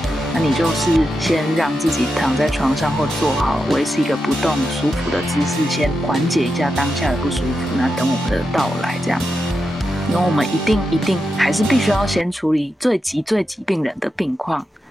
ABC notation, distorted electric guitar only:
X:1
M:4/4
L:1/8
Q:1/4=98
K:Dm
V:1 name="Distorted electric guitar" clef=bass
[D,A,D]2 [D,A,D] [A,D] [D,A,D]2 [D,A,D]2 | [D,A,D]2 [D,A,D] [A,D] [D,A,D]2 [D,A,D]2 | [K:F] [F,,C,F,]2 [F,,C,F,]2 [F,,C,F,] [C,F,] [F,,C,F,]2 | [F,,C,F,]2 [F,,C,F,]2 [F,,C,F,] [C,F,] [F,,C,F,]2 |
[G,,D,G,]2 [G,,D,G,]2 [G,,D,G,] [D,G,] [G,,D,G,]2 |]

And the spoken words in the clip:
那你就是先让自己躺在床上或坐好，维持一个不动、舒服的姿势，先缓解一下当下的不舒服。那等我们的到来，这样，因为我们一定一定还是必须要先处理最急最急病人的病况，